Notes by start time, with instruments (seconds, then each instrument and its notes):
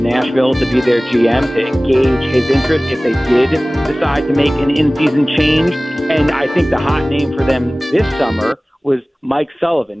Already playing: string section C3 A#3 C4 D4, tine electric piano C4 D4 F4 A4
0.11 horn section A#3 C4 D4 A4, closed hi-hat
0.22 snare, closed hi-hat, tambourine
0.52 fingered electric bass A#1, muted trumpet D5, kick, open hi-hat
0.71 horn section A#3 C4 D4 A4, muted trumpet C5, closed hi-hat
0.82 muted trumpet A#4, closed hi-hat, tambourine
1.13 tine electric piano C4 D4 F4 A4, muted trumpet G4, muted fingered electric bass stroke, closed hi-hat, tambourine
1.32 fingered electric bass A#1, horn section A#3 C4 D4 A4, kick, closed hi-hat
1.43 snare, closed hi-hat, tambourine
1.62 horn section A#3 C4 D4 A4
1.73 fingered electric bass F2, tine electric piano C4 D4 F4 C5, kick, closed hi-hat, tambourine
1.93 fingered electric bass G1, horn section A#3 C4 D4 A4, closed hi-hat
2.04 fingered electric bass F1, string section D#3 G3 F4, horn section A#3 D#4 F4 G4, tine electric piano C4 D#4 G4 A#4, muted trumpet D5, kick, closed hi-hat, tambourine
2.34 closed hi-hat, tambourine
2.53 fingered electric bass G1, horn section A#3 D#4 F4 G4, kick, closed hi-hat
2.64 fingered electric bass F1, snare, closed hi-hat, tambourine
2.95 muted trumpet C5, open hi-hat
3.14 fingered electric bass F1, horn section A#3 D#4 F4 G4, kick, closed hi-hat
3.25 horn section A#3 D#4 F4 G4, muted trumpet A#4, closed hi-hat, tambourine
3.44 fingered electric bass F2
3.55 tine electric piano C4 D#4 G4 A4, muted trumpet G4, closed hi-hat, tambourine
3.74 fingered electric bass D2, horn section A#3 D#4 F4 G4, kick, closed hi-hat
3.85 muted trumpet G4, muted fingered electric bass stroke, snare, closed hi-hat, tambourine
4.05 fingered electric bass C2, horn section A#3 D#4 F4 G4, kick
4.15 tine electric piano C4 D#4 G4 A#4, closed hi-hat, tambourine
4.35 fingered electric bass A1, horn section A#3 D#4 F4 G4, closed hi-hat
4.46 fingered electric bass A#1, string section C3 A3 A#3 D4, horn section A#3 C4 D4 A4, tine electric piano C4 D4 F4 A4, kick, closed hi-hat, tambourine
4.76 fingered electric bass A1, closed hi-hat, tambourine
4.95 horn section A#3 C4 D4 A4, closed hi-hat
5.07 snare, closed hi-hat, tambourine
5.38 fingered electric bass A#1, muted trumpet D5, kick, closed hi-hat
5.56 horn section A#3 C4 D4 A4, muted trumpet C5, closed hi-hat
5.67 muted trumpet C5, closed hi-hat, tambourine
5.98 tine electric piano C4 D4 F4 A4, muted trumpet C5, muted fingered electric bass stroke, closed hi-hat, tambourine
6.17 fingered electric bass A#1, horn section A#3 C4 D4 A4, kick, closed hi-hat
6.28 muted trumpet D5, snare, closed hi-hat, tambourine
6.47 horn section A#3 C4 D4 A4
6.58 fingered electric bass F2, tine electric piano C4 D4 F4 G4, kick, open hi-hat, tambourine
6.77 fingered electric bass G1, horn section A#3 C4 D4 A4, snare, closed hi-hat
6.88 fingered electric bass F1, horn section A#3 D#4 F4 G4, tine electric piano C4 D#4 G4 A4, kick, closed hi-hat, tambourine
6.96 tine electric piano A#4
7.19 closed hi-hat, tambourine
7.38 fingered electric bass G1, horn section A#3 D#4 F4 G4, kick, closed hi-hat
7.49 fingered electric bass F1, snare, closed hi-hat, tambourine
7.80 muted trumpet D5, open hi-hat
7.99 fingered electric bass F1, horn section A#3 D#4 F4 G4, muted trumpet C5, kick, closed hi-hat
8.10 horn section A#3 D#4 F4 G4, muted trumpet A#4, muted fingered electric bass stroke, closed hi-hat, tambourine
8.30 fingered electric bass F2
8.41 tine electric piano C4 D#4 G4 A4, muted trumpet G4, closed hi-hat, tambourine